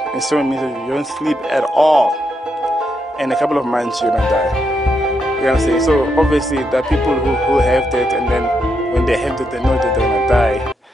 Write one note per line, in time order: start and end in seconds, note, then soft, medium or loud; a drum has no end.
0.00 1.09 G5 medium
0.05 0.23 E4 medium
0.05 0.23 A4 medium
0.05 0.22 C5 medium
0.05 0.23 E5 medium
0.05 0.22 A5 medium
0.23 0.39 E4 soft
0.23 0.39 C5 soft
0.23 0.39 A5 soft
0.40 0.56 E4 medium
0.40 0.56 C5 medium
0.40 0.56 E5 medium
0.40 0.55 A5 medium
0.56 0.73 E4 medium
0.56 0.74 A4 soft
0.56 0.74 C5 medium
0.56 0.73 E5 medium
0.56 0.74 A5 medium
0.74 0.91 E4 medium
0.74 0.91 C5 medium
0.74 0.92 E5 medium
0.74 0.90 A5 medium
0.91 1.08 E4 soft
0.91 1.08 C5 soft
0.91 1.09 A5 medium
1.08 1.25 E4 medium
1.08 1.25 C5 medium
1.08 1.26 E5 soft
1.08 1.24 A5 medium
1.26 1.42 E4 medium
1.26 1.43 A4 medium
1.26 1.43 C5 medium
1.26 1.42 E5 medium
1.26 1.43 A5 medium
1.43 1.60 E4 medium
1.43 1.60 G#4 medium
1.43 1.59 B4 medium
1.43 1.60 E5 medium
1.43 1.59 G#5 medium
1.60 1.76 E4 soft
1.60 1.76 B4 soft
1.60 1.77 G#5 soft
1.77 1.93 E4 medium
1.77 1.93 B4 medium
1.77 1.94 E5 medium
1.77 1.93 G#5 medium
1.94 2.11 E4 medium
1.94 2.12 G#4 medium
1.94 2.11 B4 medium
1.94 2.10 E5 medium
1.94 2.11 G#5 medium
2.12 2.29 E4 medium
2.12 2.29 B4 medium
2.12 2.29 E5 medium
2.12 2.28 G#5 medium
2.29 2.44 E4 soft
2.29 2.45 B4 soft
2.29 2.45 G#5 medium
2.45 2.62 E4 medium
2.45 2.62 B4 medium
2.45 2.62 E5 medium
2.45 2.62 G#5 medium
2.63 2.80 E4 medium
2.63 2.81 G#4 soft
2.63 2.80 B4 medium
2.63 2.80 E5 medium
2.63 2.80 G#5 medium
2.80 2.97 A4 medium
2.80 2.97 C5 medium
2.80 2.96 F5 medium
2.98 3.13 C5 soft
2.98 3.14 F5 soft
3.14 3.31 A4 medium
3.14 3.31 C5 medium
3.14 3.30 F5 medium
3.32 3.48 A4 medium
3.32 3.48 C5 medium
3.32 3.49 F5 medium
3.49 3.66 A4 medium
3.49 3.66 C5 medium
3.49 3.65 F5 medium
3.66 3.83 C5 soft
3.66 3.83 F5 medium
3.83 4.00 A4 medium
3.83 4.00 C5 medium
3.83 3.99 F5 medium
4.01 4.18 A4 soft
4.01 4.17 C5 medium
4.01 4.17 F5 medium
4.17 4.34 E4 medium
4.17 4.34 G4 medium
4.17 4.33 C5 medium
4.17 4.51 C5 loud
4.17 4.34 E5 medium
4.17 4.33 G5 medium
4.17 4.24 B5 medium
4.17 bombo low medium
4.23 4.50 A5 loud
4.34 4.51 E4 medium
4.34 4.52 G4 soft
4.34 4.51 C5 medium
4.34 4.51 E5 medium
4.34 4.51 G5 medium
4.52 4.69 E4 medium
4.52 5.17 G4 medium
4.52 4.68 C5 medium
4.52 4.69 E5 medium
4.52 4.67 G5 medium
4.52 5.17 G5 loud
4.52 bombo low medium
4.69 4.85 E4 soft
4.69 4.86 C5 soft
4.69 4.86 G5 soft
4.86 5.03 E4 medium
4.86 5.03 C5 medium
4.86 5.03 E5 medium
4.86 5.02 G5 medium
4.86 bombo low medium
5.04 5.20 E4 soft
5.04 5.20 C5 soft
5.04 5.20 G5 medium
5.20 5.37 E4 medium
5.20 5.57 G4 medium
5.20 5.37 G4 medium
5.20 5.36 C5 medium
5.20 5.37 E5 medium
5.20 5.56 G5 medium
5.20 5.35 G5 medium
5.20 bombo rim medium
5.36 5.53 E4 soft
5.36 5.53 C5 soft
5.36 5.54 G5 medium
5.54 5.71 E4 medium
5.54 5.88 E4 medium
5.54 5.71 A4 medium
5.54 5.70 C5 medium
5.54 5.71 E5 medium
5.54 5.88 E5 medium
5.54 5.70 A5 medium
5.54 bombo low medium
5.71 5.87 E4 medium
5.71 5.88 A4 medium
5.71 5.87 C5 medium
5.71 5.87 E5 medium
5.71 5.88 A5 medium
5.88 5.98 D4 medium
5.88 6.05 E4 medium
5.88 6.05 C5 medium
5.88 5.97 D5 medium
5.88 6.05 E5 medium
5.88 6.04 A5 medium
5.88 bombo low medium
5.95 6.04 E4 medium
5.95 6.03 C5 medium
6.02 6.57 D4 medium
6.02 6.21 C5 soft
6.02 6.56 D5 medium
6.02 6.22 A5 soft
6.06 6.21 E4 soft
6.21 6.39 E4 medium
6.21 6.39 C5 medium
6.21 6.39 E5 medium
6.21 6.38 A5 medium
6.21 bombo low medium
6.39 6.55 E4 soft
6.39 6.56 C5 soft
6.39 6.56 A5 soft
6.56 6.73 E4 medium
6.56 6.73 A4 medium
6.56 6.73 C5 medium
6.56 6.74 E5 medium
6.56 6.72 A5 medium
6.56 bombo rim medium
6.73 6.90 E4 soft
6.73 6.90 C5 soft
6.73 6.90 A5 medium
6.83 6.93 D5 medium
6.83 6.92 B5 medium
6.91 7.07 E4 medium
6.91 7.08 G#4 medium
6.91 7.23 G#4 medium
6.91 7.07 B4 medium
6.91 7.07 E5 medium
6.91 7.25 G#5 loud
6.91 7.06 G#5 medium
6.91 bombo low medium
7.08 7.23 E4 medium
7.08 7.25 G#4 medium
7.08 7.24 B4 medium
7.08 7.23 E5 medium
7.08 7.24 G#5 medium
7.23 7.42 E4 medium
7.23 7.34 A#4 medium
7.23 7.41 B4 medium
7.23 7.42 E5 medium
7.23 7.89 G5 loud
7.23 7.41 G#5 medium
7.23 bombo low medium
7.34 7.88 B4 medium
7.42 7.57 E4 soft
7.42 7.57 B4 soft
7.42 7.58 G#5 medium
7.58 7.75 E4 medium
7.58 7.75 B4 medium
7.58 7.75 E5 medium
7.58 7.74 G#5 medium
7.58 bombo low medium
7.75 7.92 E4 soft
7.75 7.92 B4 soft
7.75 7.92 G#5 medium
7.93 8.10 E4 medium
7.93 8.29 G4 medium
7.93 8.10 G#4 medium
7.93 8.09 B4 medium
7.93 8.10 E5 medium
7.93 8.30 G5 medium
7.93 8.08 G#5 medium
7.93 bombo rim soft
8.09 8.27 E4 soft
8.09 8.26 B4 soft
8.09 8.27 G#5 medium
8.26 8.44 A4 medium
8.26 8.63 A4 medium
8.26 8.43 C5 medium
8.26 8.43 F5 medium
8.26 8.64 F5 medium
8.26 bombo low medium
8.44 8.59 A4 soft
8.44 8.60 C5 medium
8.44 8.60 F5 medium
8.60 8.74 E4 medium
8.60 8.77 A4 medium
8.60 8.77 C5 medium
8.60 9.30 E5 medium
8.60 8.77 F5 medium
8.60 bombo low medium
8.74 9.29 F4 medium
8.74 8.95 F5 medium
8.79 8.95 C5 soft
8.95 9.12 A4 medium
8.95 9.12 C5 medium
8.95 9.11 F5 medium
8.95 bombo low medium
9.12 9.28 C5 soft
9.12 9.28 F5 medium
9.28 9.46 A4 medium
9.28 9.46 C5 medium
9.28 9.45 F5 medium
9.28 bombo rim medium
9.46 9.63 C5 soft
9.46 9.63 F5 medium
9.56 9.66 E5 medium
9.56 9.65 C6 medium
9.63 9.79 E4 medium
9.63 9.79 G4 medium
9.63 9.79 C5 medium
9.63 9.98 C5 medium
9.63 9.79 E5 medium
9.63 9.78 G5 medium
9.63 9.98 A5 loud
9.63 bombo low medium
9.80 9.97 E4 medium
9.80 9.98 G4 soft
9.80 9.97 C5 medium
9.80 9.96 E5 soft
9.80 9.97 G5 medium
9.97 10.14 E4 medium
9.97 10.56 G4 medium
9.97 10.14 C5 medium
9.97 10.15 E5 medium
9.97 10.55 G5 loud
9.97 10.13 G5 medium
9.97 bombo low medium
10.14 10.30 E4 soft
10.14 10.31 C5 soft
10.14 10.31 G5 medium
10.31 10.49 E4 medium
10.31 10.48 C5 medium
10.31 10.48 E5 medium
10.31 10.47 G5 medium
10.31 bombo low medium
10.49 10.65 E4 soft
10.49 10.65 C5 soft
10.49 10.65 G5 medium
10.58 10.68 C5 medium
10.58 10.68 A5 medium
10.65 10.72 E4 medium
10.65 10.72 G4 medium
10.65 10.72 C5 medium
10.65 10.72 E5 medium
10.65 10.72 G5 medium
10.65 bombo rim medium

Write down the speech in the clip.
Insomnia means that you don't sleep at all. In a couple of months, you're gonna die. You know what I'm saying? So obviously, there are people who, who have that, and then when they have that, they know that they're gonna die,